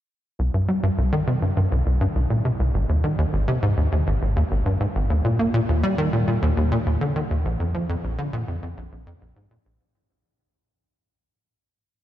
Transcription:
0.39 0.50 C2 medium
0.54 0.68 G2 medium
0.68 0.79 G3 medium
0.83 0.90 G2 loud
0.98 1.12 C2 medium
1.12 1.24 D#3 loud
1.27 1.38 C3 medium
1.42 1.53 G2 medium
1.57 1.68 G2 medium
1.72 1.83 C2 medium
1.86 2.00 C2 medium
2.01 2.07 G2 medium
2.15 2.26 C2 medium
2.30 2.41 A#2 medium
2.45 2.52 C3 medium
2.60 2.74 C2 medium
2.74 2.85 G#1 medium
2.89 3.03 D#2 medium
3.04 3.15 D#3 medium
3.18 3.25 D#2 medium
3.33 3.47 G#1 medium
3.48 3.59 C3 loud
3.63 3.74 G#2 medium
3.77 3.88 D#2 medium
3.92 4.03 D#2 medium
4.07 4.18 G#1 medium
4.22 4.36 G#1 medium
4.36 4.43 D#2 medium
4.51 4.62 G#1 medium
4.66 4.77 G2 medium
4.80 4.87 G#2 medium
4.95 5.09 G#1 medium
5.10 5.21 D#2 medium
5.24 5.38 A#2 medium
5.39 5.50 A#3 medium
5.54 5.60 A#2 loud
5.69 5.83 D#2 medium
5.83 5.94 G3 loud
5.98 6.09 D#3 medium
6.13 6.24 A#2 medium
6.27 6.38 A#2 medium
6.42 6.53 D#2 medium
6.57 6.71 D#2 medium
6.72 6.78 A#2 medium
6.86 6.97 D#2 medium
7.01 7.12 D3 medium
7.16 7.22 D#3 medium
7.30 7.44 D#2 medium
7.45 7.56 A#1 medium
7.60 7.74 F2 medium
7.74 7.85 F3 medium
7.89 7.96 F2 loud
8.04 8.18 A#1 medium
8.18 8.29 D3 loud
8.33 8.44 A#2 loud
8.48 8.59 F2 medium
8.63 8.74 F2 medium
8.77 8.88 A#1 medium
8.92 9.06 A#1 medium
9.07 9.13 F2 loud
9.21 9.32 A#1 medium
9.36 9.47 G#2 medium
9.51 9.57 A#2 medium
9.66 9.80 A#1 medium

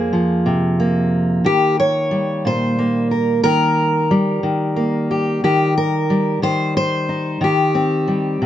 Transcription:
0.00 1.45 F2 medium
0.00 0.12 F3 medium
0.00 0.79 A#3 soft
0.00 1.45 G#4 medium
0.00 0.12 C5 loud
0.13 1.45 F3 medium
0.46 1.44 C3 medium
0.80 2.77 A#3 soft
1.44 3.45 D#3 medium
1.44 1.79 G4 medium
1.80 2.45 C#5 medium
2.11 4.10 G3 medium
2.45 3.40 A#2 medium
2.45 3.11 C5 medium
2.79 4.75 A#3 soft
3.11 3.40 A#4 soft
3.44 4.43 D#3 medium
3.44 5.10 A#4 loud
4.11 6.10 G3 medium
4.43 5.43 D#3 medium
4.76 5.43 A#3 soft
5.11 5.44 G4 soft
5.44 6.42 D#3 medium
5.44 5.77 G4 medium
5.78 6.43 A#4 medium
6.10 7.38 G3 soft
6.42 7.38 D#3 medium
6.42 6.76 C5 loud
6.77 7.43 C5 loud
7.09 7.38 D#4 soft
7.41 8.41 D#3 medium
7.41 8.46 G4 medium
7.75 8.46 C4 soft
8.08 8.46 G3 soft
8.42 8.46 C3 medium

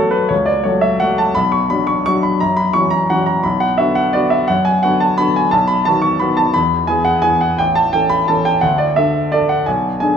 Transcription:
0.00 0.33 F#2 medium
0.00 0.33 F#3 soft
0.00 0.33 A3 soft
0.00 0.33 F#4 medium
0.00 0.12 A4 medium
0.00 0.29 C#5 medium
0.00 0.33 F#5 medium
0.11 0.29 B4 medium
0.29 0.63 C#2 medium
0.29 0.47 C#5 medium
0.46 0.64 D5 medium
0.64 0.97 F#3 soft
0.64 0.97 A3 soft
0.64 0.98 F#4 soft
0.64 0.82 C#5 medium
0.81 1.00 E5 medium
1.00 1.33 F#3 soft
1.00 1.33 A3 soft
1.00 1.33 F#4 soft
1.00 1.18 F#5 medium
1.18 1.36 A5 medium
1.35 1.70 B1 medium
1.35 1.52 B5 medium
1.52 1.70 C#6 medium
1.70 2.02 F#3 soft
1.70 2.03 D4 soft
1.70 2.03 F#4 soft
1.70 1.88 B5 medium
1.87 2.04 C#6 medium
2.06 2.38 F#3 soft
2.06 2.38 D4 soft
2.06 2.38 F#4 soft
2.06 2.23 C#6 loud
2.23 2.40 B5 medium
2.40 2.74 F#2 medium
2.40 2.57 A#5 medium
2.57 2.74 B5 medium
2.73 3.07 E3 soft
2.73 3.07 C#4 soft
2.73 3.07 F#4 soft
2.73 2.92 C#6 medium
2.90 3.09 A#5 medium
3.10 3.41 E3 soft
3.10 3.41 C#4 soft
3.10 3.42 F#4 soft
3.10 3.27 F#5 medium
3.26 3.44 A#5 medium
3.43 3.78 B1 medium
3.43 3.61 B5 medium
3.60 3.78 F#5 medium
3.78 4.11 D3 soft
3.78 4.11 B3 soft
3.78 4.11 F#4 soft
3.78 3.96 E5 medium
3.95 4.14 F#5 medium
4.13 4.45 D3 soft
4.13 4.45 B3 soft
4.13 4.46 F#4 soft
4.13 4.31 D5 medium
4.30 4.48 E5 medium
4.48 4.82 F#2 medium
4.48 4.65 F#5 medium
4.65 4.82 G#5 medium
4.83 5.15 D3 soft
4.83 5.15 B3 soft
4.83 5.15 F#4 soft
4.83 5.00 F#5 medium
5.00 5.18 A5 medium
5.18 5.49 D3 soft
5.18 5.49 B3 soft
5.18 5.49 F#4 soft
5.18 5.35 B5 medium
5.36 5.52 G#5 medium
5.51 5.85 B1 medium
5.51 5.68 A5 medium
5.68 5.85 B5 medium
5.85 6.18 D#3 soft
5.85 6.18 B3 soft
5.85 6.18 F#4 soft
5.85 6.03 A5 medium
6.02 6.20 C#6 medium
6.20 6.51 D#3 soft
6.20 6.52 B3 soft
6.20 6.52 F#4 soft
6.20 6.37 B5 medium
6.37 6.54 A5 medium
6.54 6.88 E2 medium
6.54 6.88 B5 medium
6.87 7.20 E3 soft
6.87 7.20 B3 soft
6.87 7.21 G#4 soft
6.87 7.06 G#5 medium
7.05 7.23 F#5 medium
7.22 7.55 E3 soft
7.22 7.55 B3 soft
7.22 7.55 G#4 soft
7.22 7.41 G#5 medium
7.41 7.58 F#5 medium
7.58 7.92 A1 medium
7.58 7.75 G5 medium
7.75 7.93 A5 medium
7.93 8.25 E3 soft
7.93 8.26 C#4 soft
7.93 8.26 A4 soft
7.93 8.10 G5 medium
8.09 8.28 B5 medium
8.28 8.60 E3 soft
8.28 8.60 C#4 soft
8.28 8.60 A4 medium
8.28 8.46 A5 medium
8.45 8.63 G5 medium
8.61 8.96 D2 medium
8.61 8.79 F#5 medium
8.78 8.96 D5 medium
8.96 9.29 D3 soft
8.96 9.29 D4 soft
8.96 9.30 A4 soft
8.96 9.32 E5 medium
9.32 9.64 D3 soft
9.32 9.64 D4 soft
9.32 9.65 A4 soft
9.32 9.50 D5 medium
9.49 9.67 F#5 medium
9.66 10.01 B1 medium
9.66 9.99 G#5 medium
10.00 10.16 D3 soft
10.00 10.16 D4 soft
10.00 10.16 G#4 soft
10.00 10.16 G#5 medium

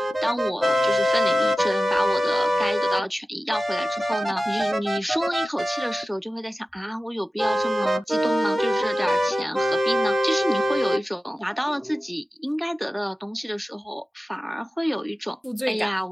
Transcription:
0.00 0.11 C5 medium
0.14 0.25 C5 medium
0.14 0.26 D#5 medium
0.26 0.31 D5 medium
0.26 0.31 F5 medium
0.38 0.48 C5 medium
0.38 0.49 D#5 medium
0.62 1.53 C5 medium
0.62 1.53 E5 loud
1.58 2.98 B4 medium
1.58 2.98 D5 medium
3.51 3.96 D5 medium
3.51 3.98 F5 medium
4.00 4.11 D5 medium
4.00 4.13 F5 medium
4.11 4.22 D#5 medium
4.11 4.23 G5 medium
4.25 4.30 F5 medium
4.25 4.30 A5 medium
4.36 4.59 F5 medium
4.36 4.61 G#5 medium
4.60 4.71 D#5 medium
4.60 4.71 G5 medium
4.72 4.78 C#5 medium
4.72 4.78 E5 medium
4.86 4.97 E5 medium
4.86 4.96 G5 medium
5.10 5.15 D#5 medium
5.10 5.15 F#5 medium
5.21 5.27 C#5 medium
5.21 5.26 E5 medium
5.32 5.44 E5 medium
5.32 5.43 G5 medium
5.58 6.02 D5 soft
5.58 6.02 F5 medium
7.39 7.83 G#4 medium
7.39 7.85 C5 medium
7.86 7.97 C5 medium
7.86 7.96 D#5 medium
8.10 8.54 D#4 medium
8.10 8.59 A#4 medium
8.58 8.80 G4 medium
8.58 8.82 B4 medium
8.82 9.04 G#4 soft
8.82 9.05 C5 medium
9.07 9.28 B4 medium
9.07 9.30 D5 medium
9.31 9.41 G4 soft
9.31 9.41 B4 medium
9.55 10.96 G4 medium
9.55 10.96 C5 medium

